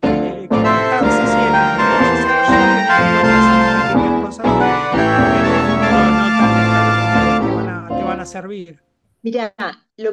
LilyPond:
<<
  \new Staff \with { instrumentName = "Bandoneon" } { \time 4/4 \key d \minor \tempo 4 = 122 << { r4 d''16 e''8. f''4 g''8 a''8~ | a''8 g''8 bes''8. a''8. c'''4 r8 | r4 e''16 fis''8. g''4 a''8 cis'''16 d'''16~ | d'''2. r4 |
r1 | } \\ { r4 r16 <a' c''>8. bes'4. c''8~ | c''4 g''8. <c'' f''>8. <f'' a''>4. | r4 r16 <b' d''>8. <cis'' e''>4.~ <cis'' e''>16 <f'' a''>16~ | <f'' a''>2. r4 |
r1 | } >> }
  \new Staff \with { instrumentName = "String section" } { \time 4/4 \key d \minor <c' d' f'>8 r8 <c' d' f'>8 r8 <g bes f'>8 <g bes f'>4. | <bes c' e'>8 r8 <bes c' e'>8 r8 <a c' f'>8 <a c' f'>4. | <gis d' e'>8 r8 <gis d' e'>8 r8 <a cis' g'>8 <a cis' g'>4. | <c' d' f'>8 r8 <c' d' f'>4. <c' d' f'>8 <a cis' g'>8 r8 |
<c' d' f'>8 r2. r8 | }
  \new Staff \with { instrumentName = "Grand piano" } { \time 4/4 \key d \minor << { <d, d f c' d' a'>8 r8 <a,, a, f c' d' a'>8 r8 <d, d f bes d' g'>8 <d, d f bes d' g'>4. | <e, e bes c' g'>8 r8 <e, e bes c' g'>8 r8 <f, f a c' a'>8 <c, c f a c' a'>4. | <e, e b d' gis'>8 r8 <b,, b, e b d' gis'>8 r8 <a,, a, e a cis' g'>8 <e,, e, e a cis' g'>4. | <d, d a c' f'>8 r8 <a,, a, d a c' f'>4. <d, d a c' f'>8 <a,, a, e a cis' g'>8 r8 |
<d, c' d' f'>8 r2. r8 | } \\ { r2. r8 r32 cis,32 d,32 ees,32 | r2. r8 r32 cis,32 d,32 ees,32 | r1 | r1 |
r1 | } >> }
  \new Staff \with { instrumentName = "Cello" } { \clef bass \time 4/4 \key d \minor r4 a,16 c8. d4 d8 e8~ | e8 e8 g8. f8. a4 r8 | r4 b,16 d8. e4 e8 a16 a16~ | a2. r4 |
r1 | }
  \new Staff \with { instrumentName = "Double bass" } { \clef bass \time 4/4 \key d \minor d,8 r8 a,,8 r8 d,8 d,4 d,8 | e,8 r8 e,8 r8 f,8 c,4 d,8 | e,8 r8 b,,8 r8 a,,8 e,,4. | d,8 r8 a,,4. d,8 a,,8 r8 |
d,8 r2. r8 | }
>>